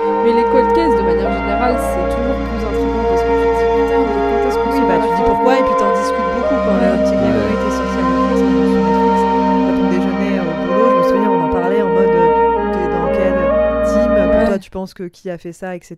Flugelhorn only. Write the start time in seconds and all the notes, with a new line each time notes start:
Already playing: A#4
1.26 F5
1.71 C#5
2.65 A#4
4.07 G#4
4.54 A#4
5.50 C5
6.43 D#5
7.39 C5
8.32 A#4
10.68 C5
11.15 A#4
11.63 A#4
12.57 G#4
13.04 C#5
13.50 D#5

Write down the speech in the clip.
Mais les cold cases, de manière générale, c'est toujours plus intriguant parce que tu te dis putain, mais quand est-ce qu'on Oui, saura bah la tu fin dis pourquoi? Et puis t'en discutes beaucoup quand Ouais. le petit Grégory Ouais. était sorti à Netflix. Moi, je me sur Netflix, quand on déjeunait au boulot, je me souviens, on en parlait en mode euh, t'es dans quel victime. Pour Ouais. toi, tu penses que qui a fait ça, etc.